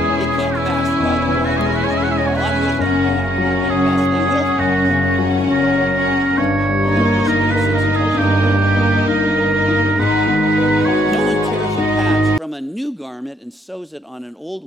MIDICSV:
0, 0, Header, 1, 8, 480
1, 0, Start_track
1, 0, Tempo, 898204
1, 1497, Time_signature, 4, 2, 24, 8
1, 5808, Tempo, 925926
1, 6591, End_track
2, 0, Start_track
2, 0, Title_t, "Violin section"
2, 0, Program_c, 0, 48
2, 0, Note_on_c, 0, 80, 37
2, 282, Note_off_c, 0, 80, 0
2, 300, Note_on_c, 0, 80, 38
2, 767, Note_off_c, 0, 80, 0
2, 784, Note_on_c, 0, 80, 43
2, 1251, Note_off_c, 0, 80, 0
2, 1258, Note_on_c, 0, 80, 40
2, 1494, Note_off_c, 0, 80, 0
2, 1501, Note_on_c, 0, 78, 39
2, 1734, Note_off_c, 0, 78, 0
2, 1745, Note_on_c, 0, 78, 43
2, 2203, Note_off_c, 0, 78, 0
2, 2209, Note_on_c, 0, 78, 40
2, 2680, Note_off_c, 0, 78, 0
2, 2687, Note_on_c, 0, 78, 44
2, 3161, Note_off_c, 0, 78, 0
2, 3177, Note_on_c, 0, 78, 45
2, 3409, Note_off_c, 0, 78, 0
2, 3655, Note_on_c, 0, 75, 45
2, 4117, Note_off_c, 0, 75, 0
2, 4130, Note_on_c, 0, 75, 43
2, 4599, Note_off_c, 0, 75, 0
2, 4610, Note_on_c, 0, 75, 44
2, 5082, Note_off_c, 0, 75, 0
2, 5094, Note_on_c, 0, 75, 42
2, 5325, Note_off_c, 0, 75, 0
2, 5336, Note_on_c, 0, 78, 41
2, 5565, Note_off_c, 0, 78, 0
2, 5571, Note_on_c, 0, 78, 45
2, 6037, Note_off_c, 0, 78, 0
2, 6059, Note_on_c, 0, 78, 43
2, 6524, Note_off_c, 0, 78, 0
2, 6532, Note_on_c, 0, 78, 43
2, 6591, Note_off_c, 0, 78, 0
2, 6591, End_track
3, 0, Start_track
3, 0, Title_t, "Oboe"
3, 0, Program_c, 1, 68
3, 0, Note_on_c, 1, 68, 61
3, 299, Note_on_c, 1, 64, 62
3, 307, Note_off_c, 1, 68, 0
3, 775, Note_on_c, 1, 66, 57
3, 783, Note_off_c, 1, 64, 0
3, 841, Note_on_c, 1, 68, 45
3, 849, Note_off_c, 1, 66, 0
3, 889, Note_on_c, 1, 70, 46
3, 897, Note_off_c, 1, 68, 0
3, 938, Note_on_c, 1, 71, 44
3, 946, Note_off_c, 1, 70, 0
3, 985, Note_on_c, 1, 73, 47
3, 994, Note_off_c, 1, 71, 0
3, 1019, Note_on_c, 1, 75, 46
3, 1027, Note_off_c, 1, 73, 0
3, 1056, Note_on_c, 1, 76, 51
3, 1064, Note_off_c, 1, 75, 0
3, 1086, Note_on_c, 1, 78, 48
3, 1094, Note_off_c, 1, 76, 0
3, 1128, Note_on_c, 1, 76, 45
3, 1136, Note_off_c, 1, 78, 0
3, 1163, Note_on_c, 1, 75, 50
3, 1171, Note_off_c, 1, 76, 0
3, 1213, Note_on_c, 1, 73, 44
3, 1221, Note_off_c, 1, 75, 0
3, 1257, Note_off_c, 1, 73, 0
3, 1261, Note_on_c, 1, 71, 58
3, 1500, Note_on_c, 1, 70, 56
3, 1508, Note_off_c, 1, 71, 0
3, 1980, Note_on_c, 1, 68, 66
3, 1988, Note_off_c, 1, 70, 0
3, 2454, Note_on_c, 1, 66, 69
3, 2462, Note_off_c, 1, 68, 0
3, 2790, Note_off_c, 1, 66, 0
3, 2945, Note_on_c, 1, 70, 71
3, 3408, Note_on_c, 1, 73, 68
3, 3416, Note_off_c, 1, 70, 0
3, 3888, Note_on_c, 1, 70, 69
3, 3896, Note_off_c, 1, 73, 0
3, 4012, Note_on_c, 1, 71, 60
3, 4020, Note_off_c, 1, 70, 0
3, 4136, Note_on_c, 1, 70, 62
3, 4144, Note_off_c, 1, 71, 0
3, 4255, Note_on_c, 1, 68, 61
3, 4263, Note_off_c, 1, 70, 0
3, 4371, Note_on_c, 1, 67, 77
3, 4379, Note_off_c, 1, 68, 0
3, 4849, Note_off_c, 1, 67, 0
3, 4853, Note_on_c, 1, 70, 74
3, 5341, Note_on_c, 1, 71, 67
3, 5349, Note_off_c, 1, 70, 0
3, 5799, Note_on_c, 1, 73, 68
3, 5807, Note_off_c, 1, 71, 0
3, 6136, Note_off_c, 1, 73, 0
3, 6292, Note_on_c, 1, 75, 70
3, 6591, Note_off_c, 1, 75, 0
3, 6591, End_track
4, 0, Start_track
4, 0, Title_t, "Violin section"
4, 0, Program_c, 2, 48
4, 0, Note_on_c, 2, 64, 35
4, 276, Note_off_c, 2, 64, 0
4, 292, Note_on_c, 2, 64, 38
4, 763, Note_off_c, 2, 64, 0
4, 772, Note_on_c, 2, 64, 41
4, 1245, Note_off_c, 2, 64, 0
4, 1254, Note_on_c, 2, 64, 37
4, 1492, Note_off_c, 2, 64, 0
4, 1503, Note_on_c, 2, 61, 43
4, 1734, Note_off_c, 2, 61, 0
4, 1741, Note_on_c, 2, 61, 42
4, 2205, Note_off_c, 2, 61, 0
4, 2217, Note_on_c, 2, 61, 41
4, 2684, Note_off_c, 2, 61, 0
4, 2689, Note_on_c, 2, 61, 45
4, 3163, Note_off_c, 2, 61, 0
4, 3171, Note_on_c, 2, 61, 39
4, 3406, Note_off_c, 2, 61, 0
4, 3644, Note_on_c, 2, 63, 43
4, 4112, Note_off_c, 2, 63, 0
4, 4121, Note_on_c, 2, 63, 45
4, 4594, Note_off_c, 2, 63, 0
4, 4607, Note_on_c, 2, 63, 44
4, 5081, Note_off_c, 2, 63, 0
4, 5103, Note_on_c, 2, 63, 40
4, 5317, Note_off_c, 2, 63, 0
4, 5323, Note_on_c, 2, 63, 46
4, 5558, Note_off_c, 2, 63, 0
4, 5567, Note_on_c, 2, 63, 44
4, 6035, Note_off_c, 2, 63, 0
4, 6044, Note_on_c, 2, 63, 43
4, 6514, Note_off_c, 2, 63, 0
4, 6520, Note_on_c, 2, 63, 43
4, 6591, Note_off_c, 2, 63, 0
4, 6591, End_track
5, 0, Start_track
5, 0, Title_t, "Viola section"
5, 0, Program_c, 3, 48
5, 0, Note_on_c, 3, 61, 38
5, 276, Note_off_c, 3, 61, 0
5, 301, Note_on_c, 3, 61, 39
5, 767, Note_off_c, 3, 61, 0
5, 773, Note_on_c, 3, 61, 40
5, 1246, Note_off_c, 3, 61, 0
5, 1262, Note_on_c, 3, 61, 39
5, 1496, Note_off_c, 3, 61, 0
5, 1503, Note_on_c, 3, 61, 39
5, 1735, Note_off_c, 3, 61, 0
5, 1742, Note_on_c, 3, 61, 42
5, 2206, Note_off_c, 3, 61, 0
5, 2221, Note_on_c, 3, 61, 42
5, 2686, Note_off_c, 3, 61, 0
5, 2701, Note_on_c, 3, 61, 43
5, 3169, Note_off_c, 3, 61, 0
5, 3181, Note_on_c, 3, 61, 42
5, 3411, Note_off_c, 3, 61, 0
5, 3653, Note_on_c, 3, 58, 48
5, 4116, Note_off_c, 3, 58, 0
5, 4130, Note_on_c, 3, 58, 45
5, 4599, Note_off_c, 3, 58, 0
5, 4605, Note_on_c, 3, 58, 46
5, 5080, Note_off_c, 3, 58, 0
5, 5090, Note_on_c, 3, 58, 42
5, 5323, Note_off_c, 3, 58, 0
5, 5333, Note_on_c, 3, 56, 45
5, 5563, Note_off_c, 3, 56, 0
5, 5570, Note_on_c, 3, 56, 42
5, 6036, Note_off_c, 3, 56, 0
5, 6048, Note_on_c, 3, 56, 43
5, 6518, Note_off_c, 3, 56, 0
5, 6533, Note_on_c, 3, 56, 41
5, 6591, Note_off_c, 3, 56, 0
5, 6591, End_track
6, 0, Start_track
6, 0, Title_t, "Grand piano"
6, 0, Program_c, 4, 0
6, 0, Control_c, 4, 64, 127
6, 0, Note_on_c, 4, 40, 47
6, 0, Note_on_c, 4, 52, 39
6, 0, Note_on_c, 4, 56, 40
6, 49, Note_on_c, 4, 61, 38
6, 141, Note_off_c, 4, 56, 0
6, 203, Note_on_c, 4, 73, 38
6, 303, Note_off_c, 4, 61, 0
6, 362, Note_on_c, 4, 61, 38
6, 462, Note_off_c, 4, 73, 0
6, 507, Note_off_c, 4, 40, 0
6, 527, Note_on_c, 4, 40, 41
6, 622, Note_off_c, 4, 61, 0
6, 686, Note_off_c, 4, 52, 0
6, 686, Note_on_c, 4, 52, 38
6, 846, Note_on_c, 4, 56, 40
6, 944, Note_off_c, 4, 52, 0
6, 1004, Note_on_c, 4, 61, 45
6, 1105, Note_off_c, 4, 56, 0
6, 1170, Note_on_c, 4, 73, 41
6, 1267, Note_off_c, 4, 61, 0
6, 1327, Note_on_c, 4, 61, 44
6, 1431, Note_off_c, 4, 73, 0
6, 1475, Note_off_c, 4, 40, 0
6, 1490, Note_on_c, 4, 42, 52
6, 1493, Note_off_c, 4, 61, 0
6, 1505, Control_c, 4, 64, 0
6, 1598, Control_c, 4, 64, 127
6, 1647, Note_on_c, 4, 49, 41
6, 1806, Note_on_c, 4, 54, 43
6, 1907, Note_off_c, 4, 49, 0
6, 1964, Note_on_c, 4, 61, 43
6, 2065, Note_off_c, 4, 54, 0
6, 2125, Note_on_c, 4, 73, 42
6, 2223, Note_off_c, 4, 61, 0
6, 2293, Note_on_c, 4, 61, 45
6, 2383, Note_off_c, 4, 73, 0
6, 2426, Note_off_c, 4, 42, 0
6, 2450, Note_on_c, 4, 42, 47
6, 2548, Note_off_c, 4, 61, 0
6, 2614, Note_on_c, 4, 49, 44
6, 2771, Note_on_c, 4, 54, 46
6, 2870, Note_off_c, 4, 49, 0
6, 2930, Note_on_c, 4, 61, 45
6, 3029, Note_off_c, 4, 54, 0
6, 3090, Note_on_c, 4, 73, 44
6, 3188, Note_off_c, 4, 61, 0
6, 3246, Note_on_c, 4, 61, 44
6, 3347, Note_off_c, 4, 73, 0
6, 3390, Note_off_c, 4, 42, 0
6, 3408, Note_off_c, 4, 61, 0
6, 3408, Note_on_c, 4, 43, 56
6, 3421, Control_c, 4, 64, 0
6, 3505, Control_c, 4, 64, 127
6, 3576, Note_on_c, 4, 55, 44
6, 3724, Note_on_c, 4, 58, 49
6, 3825, Note_off_c, 4, 55, 0
6, 3880, Note_on_c, 4, 63, 48
6, 3979, Note_off_c, 4, 58, 0
6, 4040, Note_on_c, 4, 70, 48
6, 4137, Note_off_c, 4, 63, 0
6, 4190, Note_on_c, 4, 63, 45
6, 4297, Note_off_c, 4, 70, 0
6, 4340, Note_off_c, 4, 43, 0
6, 4352, Note_on_c, 4, 43, 51
6, 4453, Note_off_c, 4, 63, 0
6, 4520, Note_on_c, 4, 55, 41
6, 4684, Note_on_c, 4, 58, 44
6, 4781, Note_off_c, 4, 55, 0
6, 4848, Note_on_c, 4, 63, 49
6, 4944, Note_off_c, 4, 58, 0
6, 5015, Note_on_c, 4, 70, 45
6, 5105, Note_off_c, 4, 63, 0
6, 5173, Note_on_c, 4, 63, 48
6, 5267, Note_off_c, 4, 70, 0
6, 5301, Note_off_c, 4, 43, 0
6, 5330, Note_off_c, 4, 63, 0
6, 5336, Control_c, 4, 64, 0
6, 5340, Note_on_c, 4, 44, 56
6, 5412, Control_c, 4, 64, 127
6, 5491, Note_on_c, 4, 51, 45
6, 5654, Note_on_c, 4, 59, 45
6, 5744, Note_off_c, 4, 51, 0
6, 5814, Note_on_c, 4, 66, 45
6, 5905, Note_off_c, 4, 59, 0
6, 5968, Note_on_c, 4, 68, 47
6, 6063, Note_off_c, 4, 66, 0
6, 6125, Note_on_c, 4, 66, 46
6, 6221, Note_off_c, 4, 68, 0
6, 6269, Note_off_c, 4, 44, 0
6, 6281, Note_on_c, 4, 44, 47
6, 6381, Note_off_c, 4, 66, 0
6, 6445, Note_on_c, 4, 51, 40
6, 6591, Note_off_c, 4, 44, 0
6, 6591, Note_off_c, 4, 51, 0
6, 6591, End_track
7, 0, Start_track
7, 0, Title_t, "Cello section"
7, 0, Program_c, 5, 48
7, 58, Note_on_c, 5, 40, 43
7, 476, Note_off_c, 5, 40, 0
7, 532, Note_on_c, 5, 40, 50
7, 955, Note_off_c, 5, 40, 0
7, 1014, Note_on_c, 5, 40, 47
7, 1442, Note_off_c, 5, 40, 0
7, 1503, Note_on_c, 5, 42, 51
7, 1922, Note_off_c, 5, 42, 0
7, 1980, Note_on_c, 5, 42, 55
7, 2397, Note_off_c, 5, 42, 0
7, 2457, Note_on_c, 5, 42, 61
7, 2879, Note_off_c, 5, 42, 0
7, 2939, Note_on_c, 5, 42, 54
7, 3359, Note_off_c, 5, 42, 0
7, 3414, Note_on_c, 5, 43, 55
7, 3830, Note_off_c, 5, 43, 0
7, 3884, Note_on_c, 5, 43, 56
7, 4306, Note_off_c, 5, 43, 0
7, 4367, Note_on_c, 5, 43, 57
7, 4792, Note_off_c, 5, 43, 0
7, 4849, Note_on_c, 5, 43, 58
7, 5272, Note_off_c, 5, 43, 0
7, 5328, Note_on_c, 5, 44, 56
7, 5749, Note_off_c, 5, 44, 0
7, 5808, Note_on_c, 5, 44, 55
7, 6228, Note_off_c, 5, 44, 0
7, 6284, Note_on_c, 5, 44, 58
7, 6591, Note_off_c, 5, 44, 0
7, 6591, End_track
8, 0, Start_track
8, 0, Title_t, "Double bass section"
8, 0, Program_c, 6, 48
8, 46, Note_on_c, 6, 28, 49
8, 469, Note_off_c, 6, 28, 0
8, 528, Note_on_c, 6, 28, 46
8, 953, Note_off_c, 6, 28, 0
8, 1014, Note_on_c, 6, 28, 49
8, 1441, Note_off_c, 6, 28, 0
8, 1503, Note_on_c, 6, 30, 57
8, 1922, Note_off_c, 6, 30, 0
8, 1977, Note_on_c, 6, 30, 54
8, 2396, Note_off_c, 6, 30, 0
8, 2453, Note_on_c, 6, 30, 50
8, 2877, Note_off_c, 6, 30, 0
8, 2932, Note_on_c, 6, 30, 55
8, 3355, Note_off_c, 6, 30, 0
8, 3407, Note_on_c, 6, 31, 58
8, 3827, Note_off_c, 6, 31, 0
8, 3882, Note_on_c, 6, 31, 60
8, 4305, Note_off_c, 6, 31, 0
8, 4362, Note_on_c, 6, 31, 51
8, 4790, Note_off_c, 6, 31, 0
8, 4845, Note_on_c, 6, 31, 54
8, 5270, Note_off_c, 6, 31, 0
8, 5328, Note_on_c, 6, 32, 55
8, 5749, Note_off_c, 6, 32, 0
8, 5808, Note_on_c, 6, 32, 56
8, 6227, Note_off_c, 6, 32, 0
8, 6282, Note_on_c, 6, 32, 49
8, 6591, Note_off_c, 6, 32, 0
8, 6591, End_track
0, 0, End_of_file